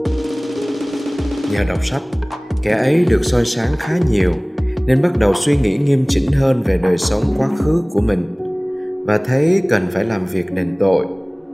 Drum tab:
CC |------------------------------------------------------------------------------------------------|------------------------------------------------------------------------------------------------|------------------------------------------------------------------------------------------------|------------------------------------------------------------------------------------------------|
HH |x-----------x--x--x--x--x-----x-----x-----------x-----------x-----------x-----------x---x---x---|x-----------x-----------x-----------x-----------x-----------x---x---x---x--x--x--x--------------|x-----------x-----------x-----------------------x-----------x-----------x---x---x---------------|x-----------x-----------x-----------x-----------x-----------x---x---x---x--x--x--x--------------|
CP |------------------------------------------------------------------------------------------------|------------------------------------------------x-----------------------------------------------|------------------------------------------------x-----------------------------------------------|------------------------------------------------x-----------------------------------------------|
SD |o---o---o---o---o---o---o---o---o---o---o---o---o---o---o---o---o---o---o---o---o---o---o---o---|------------------------------------------r-----------------------------------------------------|------------------------------------------r-----------------------------------------------------|------------------------------------------------------------------------------------------------|
BD |o-----------------------------------------------------------------------o-----------------------|o-----------o-----------------------o-----------------------o-----------------------------------|o-----------o-----------------------o-----------------------o-----------o-----------------------|o-----------o-----------------------o-----------------------o-----------------------------------|

CC |------------------------------------------------------------------------------------------------|------------------------x-----------------------------------------------------------------------|------------------------------------------------------------------------------------------------|
HH |x-----------x--x--x--x--x-----------------------x-----------x--x--x--x--x-----------------------|------------------------------------------------------------------------------------------------|------------------------------------------------------------------------------------------------|
CP |------------------------------------------------x-----------x-----------------------------------|------------------------------------------------------------------------------------------------|------------------------------------------------------------------------------------------------|
SD |------------------------------------------------------------------------o-----o-----o-----o-----|o-----------------------------------------------------------------------------------------------|------------------------------------------------------------------------------------------------|
BD |o-----------o-----------------------o-----------------------o-----------o-----------------------|o-----------------------o-----------------------------------------------------------------------|------------------------------------------------------------------------------------------------|